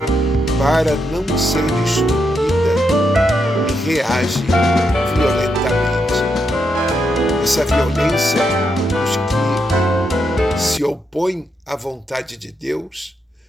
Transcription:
0.06 upright bass C2, hollow-body jazz guitar C3 A#3 D#4 G4, grand piano D#3 G3 A#3 C4 G4, kick, ride
0.35 kick
0.47 upright bass A#1, hollow-body jazz guitar C3 A#3 D#4 G4, kick, hi-hat pedal, ride
0.74 ride
0.87 upright bass F1, hollow-body jazz guitar F3 A3 D#4 G4, kick, ride
1.28 upright bass G1, grand piano F3 A3 C4 D#4 G4, hollow-body jazz guitar F3 A3 D#4 G4, kick, hi-hat pedal, ride
1.53 saxophone section E3 C4 D4 A4, ride
1.68 upright bass A#1, hollow-body jazz guitar A#2 E3 A3 D4, alto saxophone F4, kick, ride
1.95 grand piano E3 A#3 C4 D4 A4, alto saxophone F#4
2.08 upright bass D2, hollow-body jazz guitar A#2 E3 A3 D4, alto saxophone G4, kick, hi-hat pedal, ride
2.35 alto saxophone A4, ride
2.48 upright bass F2, hollow-body jazz guitar A#2 E3 A3 D4, alto saxophone A#4, kick, ride
2.76 alto saxophone C5, snare
2.89 upright bass G2, hollow-body jazz guitar A#2 E3 A3 D4, grand piano E3 A#3 C4 D4 A4, alto saxophone D5, kick, snare, hi-hat pedal, ride
3.13 saxophone section G3 C4 D4 B4, alto saxophone E5, kick, ride
3.29 hollow-body jazz guitar A2 G3 C4 D4, upright bass A2, alto saxophone D5, kick, ride
3.55 grand piano G3 B3 C4 D4 A4
3.68 upright bass G2, hollow-body jazz guitar A2 G3 C4 D4, kick, hi-hat pedal, ride
3.95 muted upright bass stroke, ride
4.08 upright bass F#2, hollow-body jazz guitar D3 C4 F#4 A#4, snare
4.22 snare
4.35 muted upright bass stroke, mid tom
4.48 upright bass F2, hollow-body jazz guitar D3 C4 F#4 A#4, grand piano F#3 C4 D4 F4 A#4, snare, hi-hat pedal
4.52 saxophone section C4 F#4 A#4 F5
4.62 snare
4.75 saxophone section G3 B3 F#4 A4, snare
4.89 upright bass G2, hollow-body jazz guitar G3 B3 F#4 A4, kick, crash
4.93 saxophone section B3 F#4 A4 D5
5.16 grand piano G3 B3 D4 F#4 A4, saxophone section B3 F#4 A4 D5, kick, crash
5.28 upright bass G1, hollow-body jazz guitar G3 B3 F#4 A4, hi-hat pedal
5.55 grand piano G3 B3 D4 F#4 A4, trumpet section G4 B4 F#5 A5, ride
5.68 upright bass A1, hollow-body jazz guitar G3 B3 F#4 A4, saxophone section A3 D4 F#4 B4, kick, ride
6.08 upright bass B1, hollow-body jazz guitar G3 B3 F#4 A4, saxophone section A3 D4 F#4 B4, kick, hi-hat pedal, ride
6.35 snare
6.48 upright bass E2, hollow-body jazz guitar E3 C4 D4 G#4, saxophone section G#3 D4 E4 C5, kick, ride
6.75 trumpet section E4 C5 D5 G#5
6.88 upright bass B1, hollow-body jazz guitar E3 C4 D4 G#4, saxophone section E3 B3 D4 G#4, kick, hi-hat pedal, ride
7.16 saxophone section E3 B3 D4 G#4, grand piano G#3 C4 D4 E4 B4, ride
7.29 upright bass C2, hollow-body jazz guitar E3 C4 D4 G#4, kick, ride
7.42 snare
7.56 snare
7.69 upright bass D2, hollow-body jazz guitar E3 C4 D4 G#4, saxophone section D4 G#4 B4 E5, kick, hi-hat pedal, ride
7.95 saxophone section D4 G#4 B4 E5, ride
8.09 upright bass A2, hollow-body jazz guitar A2 G3 C4 E4, saxophone section B3 E4 G4 D5, kick, ride
8.36 saxophone section C4 G4 A4 D5, trumpet section E4 A4 C5 G5, snare, ride
8.49 upright bass F#2, hollow-body jazz guitar A2 G3 C4 E4, hi-hat pedal
8.76 grand piano G3 A3 C4 E4 A4, snare, ride
8.90 upright bass G2, hollow-body jazz guitar A2 G3 C4 E4, saxophone section A3 E4 G4 B4, kick, ride
9.30 hollow-body jazz guitar A2 G3 C4 E4, upright bass A2, saxophone section A3 E4 G4 C5, kick, hi-hat pedal, ride
9.57 ride
9.70 upright bass F#2, hollow-body jazz guitar F#2 E3 A3 C4, grand piano F#3 A3 C4 E4 A4, saxophone section A3 E4 F#4 C5, trumpet section E4 A4 C5 F#5, kick, ride
10.09 upright bass E2, hollow-body jazz guitar F#2 E3 A3 C4, saxophone section G#3 C4 E4 A4 B4, kick, hi-hat pedal, ride
10.37 saxophone section G3 C4 D#4 A4, kick, ride
10.50 upright bass F2, hollow-body jazz guitar F3 A3 D#4 G4, kick, ride
10.63 upright bass D#2

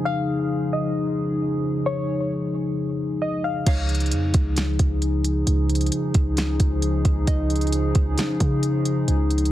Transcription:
Already playing: analog synth pad C#3 F3 D#4 G#4, five-string banjo C#4 F4
0.05 synth pluck F5, five-string banjo F5
0.73 synth pluck D#5
1.86 synth pluck C#5
3.22 synth pluck D#5
3.44 synth pluck F5
3.66 808-style bass C#2, analog synth pad C#3 F3 D#4 G#4, five-string banjo D#4 C#5 F5, kick, closed hi-hat, crash
3.89 closed hi-hat
3.95 closed hi-hat
4.00 closed hi-hat
4.06 closed hi-hat
4.11 808-style bass F2, closed hi-hat
4.34 808-style bass C#2, kick, closed hi-hat
4.56 snare, closed hi-hat
4.79 808-style bass C#2, kick, closed hi-hat
5.02 closed hi-hat
5.24 closed hi-hat
5.47 808-style bass C#2, closed hi-hat
5.70 closed hi-hat
5.75 closed hi-hat
5.81 closed hi-hat
5.86 closed hi-hat
5.92 closed hi-hat
6.14 808-style bass C#2, kick, closed hi-hat
6.37 snare, closed hi-hat
6.60 808-style bass C#2, kick, closed hi-hat
6.82 closed hi-hat
7.05 808-style bass C#2, kick, closed hi-hat
7.27 808-style bass C#2, five-string banjo D#5, kick, closed hi-hat
7.50 closed hi-hat
7.56 closed hi-hat
7.61 closed hi-hat
7.67 closed hi-hat
7.72 closed hi-hat
7.95 808-style bass C#2, kick, closed hi-hat
8.18 snare, closed hi-hat
8.40 808-style bass C#3, kick, closed hi-hat
8.63 closed hi-hat
8.85 closed hi-hat
9.08 808-style bass C#2, closed hi-hat
9.31 closed hi-hat
9.38 closed hi-hat
9.45 closed hi-hat

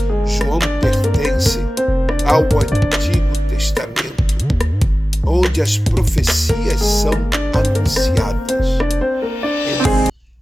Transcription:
Already playing: 808-style bass G1
0.09 grand piano G#3 G#4
0.41 grand piano A#3 A#4, cross-stick, closed hi-hat
0.62 grand piano D4 D5, clap
0.83 808-style bass G2, grand piano C4 C5, kick
0.93 closed hi-hat
1.04 grand piano A#3 A#4, closed hi-hat
1.14 808-style bass G1, kick
1.25 grand piano C4 C5, cross-stick, closed hi-hat
1.35 808-style bass G2
1.46 808-style bass G1, grand piano A#3 A#4, kick, closed hi-hat
1.77 grand piano C4 C5, closed hi-hat
1.88 808-style bass F1
2.09 grand piano D4 D5, cross-stick
2.19 closed hi-hat
2.30 808-style bass D3, grand piano C4 C5, closed hi-hat
2.40 808-style bass F1
2.51 808-style bass G2, grand piano A#3 A#4, kick, closed hi-hat
2.61 808-style bass G1, kick, closed hi-hat
2.68 808-style bass G2, grand piano D5, closed hi-hat
2.72 grand piano D4, closed hi-hat
2.82 808-style bass G1, kick
2.93 cross-stick, clap, closed hi-hat
3.03 808-style bass G2
3.14 808-style bass G#1, kick, closed hi-hat
3.35 closed hi-hat
3.77 cross-stick, closed hi-hat
3.98 clap
4.18 808-style bass G#1, kick
4.29 closed hi-hat
4.40 808-style bass D#3, closed hi-hat
4.50 808-style bass D#2, kick
4.61 cross-stick, closed hi-hat
4.71 808-style bass G#2
4.82 808-style bass G#1, kick, closed hi-hat
5.13 closed hi-hat
5.23 808-style bass C2
5.44 cross-stick, clap
5.55 808-style bass G#2, closed hi-hat
5.65 closed hi-hat
5.86 808-style bass G#2, kick, closed hi-hat
5.97 808-style bass G#2, kick, closed hi-hat
6.07 808-style bass G#1, closed hi-hat
6.18 808-style bass D#2, kick
6.28 cross-stick, clap, closed hi-hat
6.49 808-style bass G1, grand piano A#3 A#4, kick, closed hi-hat
6.70 closed hi-hat
6.81 grand piano G#3 G#4
7.12 grand piano A#3 A#4, cross-stick, closed hi-hat
7.33 grand piano D4 D5, clap
7.54 808-style bass G2, grand piano C4 C5, kick
7.65 closed hi-hat
7.75 grand piano A#3 A#4, closed hi-hat
7.86 808-style bass G1, kick
7.96 grand piano C4 C5, cross-stick, closed hi-hat
8.07 808-style bass G2
8.17 808-style bass G1, grand piano A#3 A#4, kick, closed hi-hat
8.49 grand piano C4 C5, closed hi-hat
8.59 808-style bass F1
8.80 grand piano D4 D5, cross-stick
8.91 closed hi-hat
9.01 grand piano C4 C5, reverse cymbal
9.22 grand piano A#3 A#4
9.43 grand piano D4 D5
9.80 felt piano C4
9.85 808-style bass G#1, string section C3 D#3 C4, grand piano G#3 G#4, felt piano C5, kick, closed hi-hat, crash, impact
10.06 closed hi-hat

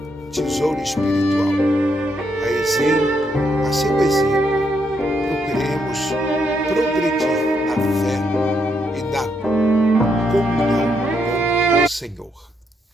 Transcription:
Already playing: grand piano D2 D4 F#4 A4, violin A#4
0.37 cello C4, grand piano D4 F#4 A4
0.97 grand piano G2, cello D4, violin D5
1.57 grand piano D4 G4 A#4, violin C5
2.18 cello A4, violin A#4
2.78 grand piano D4 G4 A#4, violin C5
3.34 grand piano D2, cello G4
3.89 grand piano D4 G4 A#4
4.43 violin A#4
4.99 grand piano D4 G4 A#4, cello F4, violin A4
5.53 grand piano C2, cello D#4, violin G4
6.10 grand piano D#4 G4 C5
6.64 violin A#4
7.20 grand piano D#4 G4 C5, violin A4
7.75 grand piano G2, violin G4
8.34 grand piano D#4 G4 C5
8.86 violin A#4
9.41 cello A3, grand piano D#4 G4 C5, violin A4
9.95 cello A#3, violin G4
10.00 grand piano A#1
10.58 grand piano D4 G4 D5
11.11 cello F4, violin A#4
11.68 violin A4
11.73 grand piano D4 G4 D5

